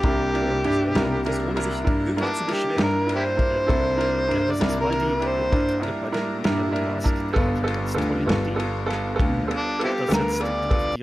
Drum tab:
RD |xxxxxxxxxxxx|xxxxxxxxxxxx|xxxxxxxxxxxx|
SD |---o----oo--|---o----oo--|---o-o---o--|
BD |o-----o----o|o-----o----o|o-----o----o|